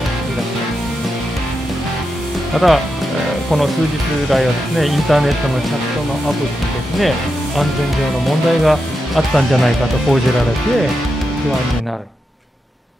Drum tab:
CC |--------|--------|--------|x-------|
HH |oooooooo|oooooooo|oooooooo|-ooooooo|
SD |--o---o-|--o---o-|--o---o-|--o---o-|
BD |o-------|o-------|o-------|o-------|

CC |--------|--------|--------|xxxxxxxx|
HH |oooooooo|oooooooo|oooooo--|--------|
SD |--o---o-|--o---o-|--o---oo|--o---o-|
BD |o-------|o-------|o-------|o--oo--o|

CC |xxxxxxxx|
HH |--------|
SD |--o---o-|
BD |o--oo--o|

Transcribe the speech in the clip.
いらっしゃる。また、この数日来はですね、インターネットのチャットのアプリにですね、安全上の問題があったんじゃないかと報じられて、不安になる。